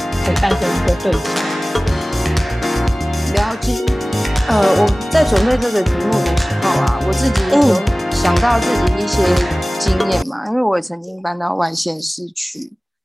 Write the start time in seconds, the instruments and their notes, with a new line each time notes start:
Already playing: electric grand piano D#3 F3 G#3 C4 F4, string section D#4 G#4 F5
0.00 closed hi-hat
0.12 fingered electric bass F1, open hi-hat
0.25 fingered electric bass F2, finger snap, closed hi-hat
0.37 kick, clap, closed hi-hat
0.50 fingered electric bass C2, open hi-hat, cowbell
0.62 electric grand piano D#3 F3 G#3 C4 F4, open hi-hat
0.75 fingered electric bass F1, closed hi-hat
0.88 kick, closed hi-hat
1.00 closed hi-hat
1.13 kick, open hi-hat, cowbell
1.24 electric grand piano D#3 F3 G#3 C4 F4, finger snap, open hi-hat
1.37 clap, closed hi-hat
1.50 clap, closed hi-hat
1.62 open hi-hat
1.75 fingered electric bass F1, closed hi-hat, cowbell
1.86 fingered electric bass D#2, electric grand piano D#3 F#3 A#3 C#4 F4, string section F#3 F5, kick, closed hi-hat, crash
2.01 closed hi-hat
2.13 fingered electric bass A#1, open hi-hat
2.26 fingered electric bass D#2, finger snap, closed hi-hat
2.38 kick, clap, closed hi-hat
2.50 fingered electric bass A#1, closed hi-hat
2.62 electric grand piano D#3 F#3 A#3 C#4 F4, open hi-hat
2.75 fingered electric bass A#1, closed hi-hat
2.88 kick, closed hi-hat
3.01 fingered electric bass D#2, closed hi-hat
3.13 open hi-hat
3.26 closed hi-hat
3.37 kick, clap, closed hi-hat
3.51 closed hi-hat
3.62 fingered electric bass G#1, vibraphone F#4, string section A#4 F#5, open hi-hat
3.75 vibraphone F#4, closed hi-hat
3.87 electric grand piano D#3 G#3 A#3 C#4 F#4, vibraphone D#4, kick, closed hi-hat
4.01 closed hi-hat
4.13 fingered electric bass G#2, open hi-hat
4.25 fingered electric bass G#1, finger snap, closed hi-hat
4.37 kick, clap, closed hi-hat
4.50 fingered electric bass D#2, open hi-hat
4.62 electric grand piano D#3 G#3 A#3 C#4 F#4, open hi-hat
4.75 fingered electric bass G#2, vibraphone A#3, closed hi-hat
4.87 vibraphone A#3, kick, closed hi-hat
5.01 closed hi-hat
5.12 fingered electric bass D#2, vibraphone A#3, open hi-hat
5.25 fingered electric bass G#1, open hi-hat
5.37 kick, clap, closed hi-hat
5.50 fingered electric bass F#1, closed hi-hat
5.62 open hi-hat
5.76 closed hi-hat
5.86 fingered electric bass C#2, electric grand piano C#3 F3 G#3 C4 F4, string section C5 F5, kick, closed hi-hat
6.00 closed hi-hat
6.12 fingered electric bass C#3, open hi-hat
6.25 fingered electric bass C#2, finger snap, closed hi-hat
6.37 kick, clap, closed hi-hat
6.50 fingered electric bass G#2, closed hi-hat
6.62 electric grand piano C#3 F3 G#3 C4 F4, open hi-hat
6.75 fingered electric bass C#3, closed hi-hat
6.87 kick, closed hi-hat
7.00 fingered electric bass C#2, closed hi-hat
7.13 open hi-hat
7.25 closed hi-hat
7.37 kick, clap, closed hi-hat
7.50 closed hi-hat
7.62 fingered electric bass G#2, open hi-hat
7.75 closed hi-hat
7.87 electric grand piano D#3 F3 G#3 C4 F4, string section D#4 G#4, kick, closed hi-hat
7.99 closed hi-hat
8.12 fingered electric bass F1, open hi-hat
8.25 fingered electric bass F2, finger snap, closed hi-hat
8.37 kick, clap, closed hi-hat
8.50 fingered electric bass C2, open hi-hat
8.62 electric grand piano D#3 F3 G#3 C4 F4, open hi-hat
8.75 fingered electric bass F1, closed hi-hat
8.87 kick, closed hi-hat
9.01 closed hi-hat
9.13 fingered electric bass C2, open hi-hat
9.24 fingered electric bass F2, electric grand piano D#3 F3 G#3 C4 F4, open hi-hat
9.37 kick, clap
9.51 fingered electric bass D#2, closed hi-hat
9.62 open hi-hat
9.75 closed hi-hat
9.86 fingered electric bass D#2, electric grand piano D#3 F#3 A#3 C#4 F4, string section F#3 C#4, kick, closed hi-hat
10.00 closed hi-hat, cowbell
10.12 fingered electric bass A#1, open hi-hat, ride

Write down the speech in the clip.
陪伴的一个对象。了解。呃，我在准备这个题目的时候啊，我自己有想到自己一些。经验嘛，因为我也曾经搬到外县市去